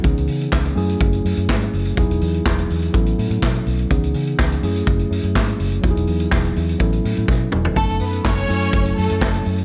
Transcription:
<<
  \new Staff \with { instrumentName = "String section" } { \time 4/4 \key fis \dorian \tempo 4 = 124 r1 | r1 | r1 | r1 |
<a a'>16 r16 <b b'>16 r16 <cis' cis''>4. <a a'>4 r8 | }
  \new Staff \with { instrumentName = "Tine electric piano" } { \time 4/4 \key fis \dorian <e b cis' dis' gis'>4. <fis a cis' e' gis'>2~ <fis a cis' e' gis'>8 | <fis b dis' e' gis'>2 <fis b cis' e' a'>2 | <dis e b cis' dis' gis'>4. <fis a cis' e' gis'>2~ <fis a cis' e' gis'>8 | <fis b dis' e' fis' gis'>2 <fis b cis' e' a'>2 |
<fis b cis' dis' a'>4. <fis a cis' e' a'>2~ <fis a cis' e' a'>8 | }
  \new Staff \with { instrumentName = "Fingered electric bass" } { \clef bass \time 4/4 \key fis \dorian cis,16 cis,16 cis8 cis,8 fis,8 fis,,8 fis,16 fis,16 gis,8 fis,,8 | e,,16 e,,16 e,8 e,,8 e,8 a,,8 a,16 a,16 b,8 b,,8 | cis,16 cis,16 cis8 cis,8 fis,8 fis,,8 fis,16 fis,16 gis,8 fis,,8 | e,,16 e,,16 e,8 e,,8 e,8 a,,8 a,16 a,16 b,8 e,,8 |
fis,,16 fis,,16 fis,8 fis,,8 fis,8 fis,,8 fis,16 fis,16 fis,,8 fis,8 | }
  \new DrumStaff \with { instrumentName = "Drums" } \drummode { \time 4/4 <hh bd>16 hh16 hho16 hh16 <hc bd sn>16 hh16 hho16 hh16 <hh bd>16 hh16 hho16 hh16 <hc bd sn>16 hh16 hho16 hh16 | <hh bd>16 hh16 hho16 hh16 <hc bd sn>16 hh16 hho16 hh16 <hh bd>16 hh16 hho16 hh16 <hc bd sn>16 hh16 hho16 hh16 | <hh bd>16 hh16 hho16 hh16 <hc bd sn>16 hh16 hho16 hh16 <hh bd>16 hh16 hho16 hh16 <hc bd sn>16 hh16 hho16 hh16 | <hh bd>16 hh16 hho16 hh16 <hc bd sn>16 hh16 hho16 hh16 <hh bd>16 hh16 hho16 hh16 <bd sn>8 toml16 tomfh16 |
<hh bd>16 hh16 hho16 hh16 <hc bd sn>16 hh16 hho16 hh16 <hh bd>16 hh16 hho16 hh16 <hc bd sn>16 hh16 hho16 hh16 | }
>>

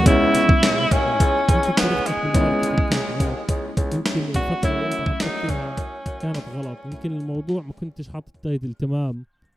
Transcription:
<<
  \new Staff \with { instrumentName = "Tenor saxophone" } { \time 4/4 \key cis \minor \tempo 4 = 105 e'4. cis'4. b8 gis8~ | gis2~ gis8 r4 fis'8 | e'4 dis'8 cis'2~ cis'8~ | cis'2. r4 | }
  \new Staff \with { instrumentName = "FM electric piano" } { \time 4/4 \key cis \minor <gis b cis' e'>1 | <gis b cis' e'>1 | <fis a cis' e'>1 | <fis a cis' e'>1 | }
  \new Staff \with { instrumentName = "Bassoon" } { \clef bass \time 4/4 \key cis \minor cis,4 cis,8 dis,8 cis,8 cis,8 cis,8 r8 | cis,4 cis,8 dis,8 cis,8 cis,8 cis,8 e,8 | fis,4 fis,8 e,8 fis,8 fis,8 e,8 e,8 | fis,4 fis,8 e,8 fis,8 fis,8 e,8 e,8 | }
  \new DrumStaff \with { instrumentName = "Drums" } \drummode { \time 4/4 <hh bd>8 hh16 bd16 <hh sn tamb>8 <hh bd>8 <hh bd>8 <hh bd>16 hh16 <hh sn tamb>8 hh8 | <hh bd>8 hh16 bd16 <hh sn tamb>8 <hh bd>8 <hh bd>8 <hh bd>16 hh16 <hh sn tamb>8 <hh bd>8 | <hh bd>8 hh16 bd16 <hh sn tamb>8 <hh bd>8 <hh bd>8 <hh bd>16 hh16 <hh sn tamb>8 hh8 | <hh bd>8 hh16 bd16 <hh sn>8 <hh bd>8 <hh bd>8 <hh bd>16 hh16 <hh sn>8 <hho bd>8 | }
>>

